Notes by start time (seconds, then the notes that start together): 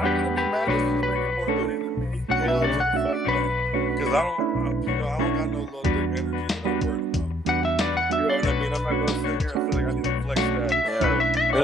Already playing: E2
0.02 G3 B3 D4 F#4 G4 B4 F#5
0.35 G4 B4, muted clean electric guitar stroke
0.51 muted clean electric guitar stroke
0.67 B1 A3 D4 F#4 B4 C#5
0.99 B4, muted clean electric guitar stroke
1.16 D4 F#4 C#5
1.32 muted clean electric guitar stroke
1.47 A3 C#4 D4 F#4 A4 C#5
1.65 muted clean electric guitar stroke
1.81 muted clean electric guitar stroke
1.97 B1
2.13 muted clean electric guitar stroke
2.29 B1 A3 C#4 D4 F#4 C#5 F#5
2.46 E5, muted clean electric guitar stroke
2.61 A3 D4 F#4 C#5 D5
2.80 F#5
2.93 A3 C#4 D4 F#4 E5, muted clean electric guitar stroke
3.09 D5, muted clean electric guitar stroke
3.25 B1 A3 D4 F#4 B4 C#5
3.58 muted clean electric guitar stroke
3.73 A3 C#4 D4 F#4 C#5
3.90 muted clean electric guitar stroke
4.06 A3 D4 F#4 C#5
4.22 muted clean electric guitar stroke
4.38 A3 C#4 D4 E4, muted clean electric guitar stroke
4.55 B1
4.71 muted clean electric guitar stroke
4.87 B1 A3 D4 F#4 C#5
5.03 muted clean electric guitar stroke
5.19 A3 C#4 D4 E4 F#4 C#5
5.52 muted clean electric guitar stroke
5.68 muted clean electric guitar stroke
5.84 E2 G3 B3 D4 F#4 B4, kick, closed hi-hat
6.17 muted clean electric guitar stroke, closed hi-hat
6.33 D4 F#4 B4
6.49 muted clean electric guitar stroke, snare, closed hi-hat, tambourine
6.65 G3 B3 D4 F#4 B4
6.81 kick, closed hi-hat
6.99 muted clean electric guitar stroke
7.14 E2, kick, closed hi-hat
7.31 muted clean electric guitar stroke
7.45 E2 G3 B3 D4 F#4 B4, closed hi-hat
7.49 F#5
7.63 E5, muted clean electric guitar stroke, snare
7.79 G3 D4 F#4 B4 D5, snare, closed hi-hat, tambourine
7.97 F#5
8.09 G3 B3 D4 F#4 E5, muted clean electric guitar stroke, closed hi-hat
8.27 D5, muted clean electric guitar stroke
8.43 B1 A3 D4 F#4 B4 C#5, kick, closed hi-hat
8.75 muted clean electric guitar stroke, closed hi-hat
8.90 A3 C#4 D4 F#4 C#5
9.08 snare, closed hi-hat, tambourine
9.24 A3 D4 F#4 C#5
9.40 muted clean electric guitar stroke, kick, closed hi-hat
9.55 A3 C#4 D4 F#4, muted clean electric guitar stroke
9.72 B1, kick, closed hi-hat
9.88 muted clean electric guitar stroke
10.04 B1 A3 D4 F#4 C#5, closed hi-hat
10.20 muted clean electric guitar stroke
10.36 A3 C#4 D4 F#4 C#5, snare, closed hi-hat, tambourine
10.69 E5, muted clean electric guitar stroke, closed hi-hat
10.86 D5, muted clean electric guitar stroke
11.00 B1 A3 C#4 D4 E4 F#4 C#5, kick, closed hi-hat
11.04 B4
11.20 E5
11.34 E5, muted clean electric guitar stroke, closed hi-hat
11.50 D4 F#4 C#5 D5